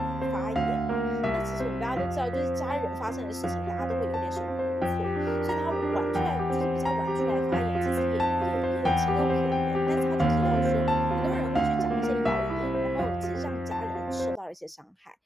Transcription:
Already playing: D#2 C4 C5 F5 A5
0.21 C4 C5
0.56 D2 F5
0.89 A#3 A#4
1.24 C2 E5
1.60 C4 C5
1.96 F2 F5
2.33 C4 C5
2.70 A5
3.08 C4 C5
3.44 F2 F5
3.67 F4
3.79 C4
3.90 C5
4.14 A5
4.37 F4
4.48 C4
4.59 C5
4.82 F2 G5
5.04 G4
5.16 D4
5.27 A#4
5.49 A#5
5.71 G4
5.82 D4
5.93 A#4
6.15 E2 G5
6.39 G4
6.50 C4
6.61 C5
6.85 A#5
7.07 G4
7.19 C4
7.29 C5
7.52 F2 F5
7.75 F4
7.86 C4
7.97 C5
8.20 A5
8.41 F4
8.53 C4
8.63 C5
8.85 E2 G5
9.08 G4
9.18 C4
9.30 C5
9.52 G5
9.75 G4
9.87 C4
9.97 C5
10.20 D#2 F5
10.43 F4
10.54 C4
10.65 C5
10.88 A5
11.11 F4
11.22 C4
11.33 C5
11.55 D2 F5
11.79 F4
11.90 A#3
12.03 A#4
12.25 C2 E5
12.50 E4
12.62 C4
12.74 C5
12.99 F2 F5
13.23 F4
13.35 C4
13.48 C5
13.71 A5
13.95 F4
14.08 C4
14.20 C5

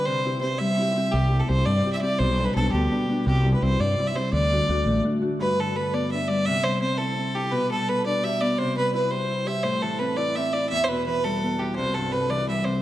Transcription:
Already playing: D3 A3 D4 E4 G4 B4
0.05 C3 C5
0.25 C4 E4 G4
0.41 C4 E4 G4 C5
0.59 G3 E5
0.76 C4 E4
0.82 G4
0.96 C4 E4 G4
1.11 C2 G3 G4
1.32 C4 E4 G4
1.39 A4
1.49 C2 C4 E4 G4 C5
1.65 G2 G3 D5
1.85 C4 E4 G4
1.92 E5
2.01 C4 E4 G4 D5
2.19 B1 B2 C5
2.37 G3 B3 D4
2.45 B4
2.55 B1 G3 B3 D4 A4
2.72 D2 B2 G4
2.91 G3 B3 D4
3.08 G3 B3 D4
3.26 C2 C3 G4
3.44 G3 C4 E4
3.54 B4
3.62 C2 G3 C4 E4 C5
3.80 G2 G3 D5
3.98 G3 C4 E4
4.07 E5
4.15 G3 C4 E4 C5
4.33 D2 D3 D5
4.52 A3 D4 F#4
4.69 D2 A3 D4 F#4
4.86 A1 A3
5.04 A3 D4 F#4
5.21 A3 D4 F#4
5.39 G2 B4
5.58 D3 A4
5.75 G3 B4
5.93 B3 D5
6.11 D4 E5
6.28 G3 D5
6.45 C3 E5
6.63 G3 C5
6.81 C4 C5
6.97 E4 A4
7.18 C4
7.35 E4 G4
7.51 B2 B4
7.71 G3 A4
7.88 B3 B4
8.05 D4 D5
8.24 G4 E5
8.41 B3 D5
8.58 C3 C5
8.77 G3 B4
8.94 E4 B4
9.11 G4 C5
9.30 E4
9.47 G4 E5
9.63 A2 C5
9.82 E3 A4
9.99 C4 B4
10.17 E4 D5
10.36 C4 E5
10.53 E4 D5
10.69 E2 E5
10.84 C5
10.88 B2 B4
11.06 E3 B4
11.24 G3 A4
11.43 B3
11.59 E3 G4
11.76 C2 C5
11.94 G2 A4
12.12 C3 B4
12.30 E3 D5
12.48 G3 E5
12.64 C3 C5

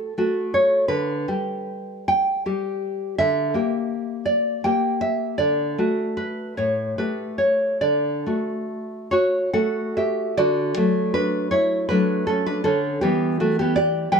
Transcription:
Already playing: A3 F#4
0.18 A3 F#4
0.54 C#5
0.88 D3 B4
1.28 G3 G4
2.08 G5
2.46 G3 G4
3.18 D3 E5
3.54 A#3 G4
4.26 D5
4.64 A#3 G4 G5
5.01 E5
5.38 D3 D5
5.78 A3 F#4
6.17 B4
6.57 A2 C#5
6.98 A3 G4 B4
7.38 C#5
7.81 D3 D5
8.26 A3 F#4
9.11 F#4 C#5
9.53 A3 F#4 A4 F#5
9.97 G4 E5
10.37 D3 F#4 D5
10.77 F#3 A3
11.14 D4 B4
11.51 E4 C#5
11.89 F#3 A3 D4 B4
12.27 C#4 A4
12.46 D4 B4
12.64 D3 C#4 A4
13.01 E3 G3 B3 G4
13.40 A3 F#4
13.59 B3 G4
13.76 G4 D5
14.12 E3 G3 B4 G5

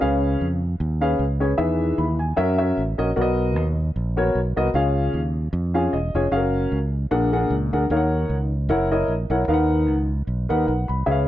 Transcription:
0.01 C#2 C#3 C#4 G#4 B4 F5
0.41 F2
0.80 D#2
1.01 C#4 G#4 B4 F5
1.19 C#2
1.40 C#4 G#4 B4 C#5
1.57 E2 D#3 E3 G#4 B4 E5
1.98 D#2 B5
2.19 G#5
2.36 F#2 C#4 F#4 A#4 E5
2.58 C#4 F#4 A#4 E5
2.77 A1
2.98 A#1 C#4 F#4 A#4 D#5
3.16 B1 B2 B3 F#4 A#4 D5
3.21 D#5
3.56 D#2
3.96 A#1
4.17 B3 F#4 A#4 C#5
4.35 B1
4.56 C2 B3 F#4 A#4 D#5
4.74 C#2 C#3 C#4 F4 G#4 F5
5.14 D#2
5.53 F2
5.74 C#4 F4 G#4 F5 G#5
5.93 E1 D#5
6.15 F1 C#4 F4 G#4 C#5
6.31 F#1 C#4 F#4 G#4 F5
6.37 A#4
6.72 C#2
7.11 A#1 A#2 D4 G#4 A#4 F#5
7.33 D4 G#4 A#4 F#5
7.50 C#2
7.73 D2 D4 G#4 A#4 F#5
7.90 D#2 D#3 D#4 A#4 C#5 F5
7.97 F#5
8.29 C#2
8.69 F#1 E4 A#4 C#5 F#5
8.91 E4 A#4 C#5 D#5
9.08 A#1
9.30 B1 E4 A#4 C#5 F#5
9.48 D#2 D#3 D#4 A#4 B4 F5
9.53 F#5
9.88 C#2
10.27 B1
10.49 D#2 D#4 A#4 B4 F#5
10.67 B1 F#5
10.88 C2 B5
11.06 C#2 C#3 C#4 G#4 B4 E5
11.11 F5

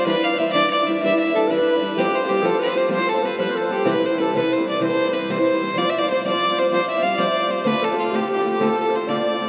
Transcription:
0.05 E3 G3 D4 E4 B4
0.15 D4 E4 B4
0.24 F5
0.31 D4 E4 B4
0.38 G3 D4 E4 E5
0.42 B4
0.52 E3 G3 D4 E4 B4 D5
0.64 D4 E4 B4
0.70 D5
0.80 D4 E4 B4
0.86 G3 D4 E4 E5
0.91 B4
1.00 E3 G3 D4 E4 E5
1.05 B4
1.12 D4 E4 B4
1.18 E5
1.26 D4 E4 B4
1.34 G3 D4 E4 A4 B4
1.48 E3 G3 D4 E4 B4
1.52 B4
1.58 D4 E4 B4
1.73 D4 E4 B4
1.82 G3 D4 E4 B4
1.95 F3 G3 G4
1.99 C4 F4 C5
2.04 C4 F4 C5
2.13 C5
2.21 C4 F4 C5
2.26 G3 G4
2.31 C4 F4 C5
2.42 F3 G3 C4 F4 A4 C5
2.51 C4 F4 C5
2.59 B4
2.67 C4 F4 C5
2.73 G3 C4 F4 C5
2.89 F3 G3 C4 F4 C5
2.98 C4 F4 C5
3.07 A4
3.14 C4 F4 C5
3.22 G3 C4 F4 B4 C5
3.38 F3 G3 C4 F4 B4 C5
3.47 C4 F4 C5
3.55 A4
3.62 C4 F4 C5
3.69 G3 C4 F4 G4 C5
3.85 C3 E3 G3 C4 E4 B4
3.95 G3 C4 E4 B4
4.03 C5
4.10 G3 C4 E4 B4
4.17 G3 C4 E4 A4 B4
4.34 C3 E3 G3 C4 E4 B4
4.42 G3 C4 E4 B4
4.52 C5
4.56 G3 C4 E4 B4
4.65 G3 C4 E4 B4 D5
4.79 C3 E3 G3 C4 E4 B4 C5
4.89 G3 C4 E4 B4
5.05 G3 C4 E4 B4
5.12 G3 C4 E4 B4
5.29 C3 E3 G3 C4 E4 B4 C5
5.37 G3 C4 E4 B4
5.54 G3 C4 E4 B4
5.62 G3 C4 E4 B4
5.75 F3 G3 C4 F4 C5 D5
5.84 C4 F4 C5
5.89 E5
5.97 D5
6.01 C4 F4 C5
6.07 G3 C5
6.11 C4 F4 C5
6.23 F3 G3 C4 F4 D5
6.27 C5
6.32 C4 F4 C5
6.49 C4 F4 C5
6.56 G3 C4 F4 C5
6.71 F3 G3 C4 F4 C5
6.81 C4 F4 C5
6.87 E5
6.95 C4 F4 C5
7.02 G3 C4 F4 C5 F5
7.16 F3 G3 C4 F4 C5 D5
7.24 C4 F4 C5 E5
7.38 C5 D5
7.42 C4 F4
7.48 G3 C4 F4 C5
7.63 D3 A3 C4 F4 A4 B4
7.72 C4 F4 A4
7.82 A4
7.89 C4 F4 A4
7.95 A3 C4 F4
7.99 F4 A4
8.12 D3 A3 C4 F4 G4 A4
8.21 C4 F4 A4
8.28 G4
8.32 G4
8.37 C4 F4 A4
8.44 A3 C4 F4 A4
8.49 G4
8.59 D3 A3 C4 F4 A4
8.69 C4 F4 A4
8.86 C4 F4 A4
8.90 A3 C5
8.95 C4 F4 A4 C5
9.07 D3 A3 C4 F4 A4 D5
9.18 C4 F4 A4
9.33 C4 F4 A4
9.41 A3 C4 F4 A4

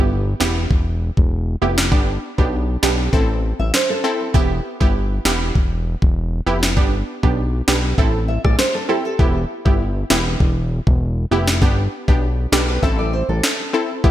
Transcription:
Already playing: G1 B3 E4 G4
0.40 E1 B3 E4 G4, snare
0.71 E1, kick
1.17 E1, kick
1.62 F1 B3 E4 G4
1.78 snare
1.92 G1 B3 D4 G4, kick
2.38 B1 B3 D4 G4, kick
2.83 B1 B3 D4 G4, snare
3.13 A1 C4 E4 A4, kick
3.59 A1 E5
3.74 C5, snare
3.90 A4
4.04 C4 E4 A4
4.34 E1 B3 E4 G4, kick
4.80 G1 B3 E4 G4, kick
5.25 E1 B3 E4 G4, snare
5.55 E1, kick
6.02 E1, kick
6.46 F1 B3 E4 G4
6.63 snare
6.77 G1 B3 D4 G4, kick
7.23 B1 B3 D4 G4, kick
7.68 B1 B3 D4 G4, snare
7.98 A1 C4 E4 A4, kick
8.28 E5
8.44 A1 D5, kick, cross-stick
8.58 C5, snare
8.74 A4
8.89 C4 E4 G4 A4
9.05 A4
9.19 E1 B3 E4 G4, kick
9.65 G1 B3 E4 G4, kick
10.10 E1 B3 E4 G4, snare
10.40 E1, kick
10.87 E1, kick
11.31 F1 B3 E4 G4
11.48 snare
11.62 G1 B3 D4 G4, kick
12.08 B1 B3 D4 G4, kick
12.52 B1 B3 D4 G4 A4, snare
12.68 B4
12.83 A1 C4 E4 A4 E5, kick
12.99 D5
13.13 C5
13.29 A1 A4
13.44 snare
13.73 C4 E4 A4
14.04 E1 B3 E4 G4, kick

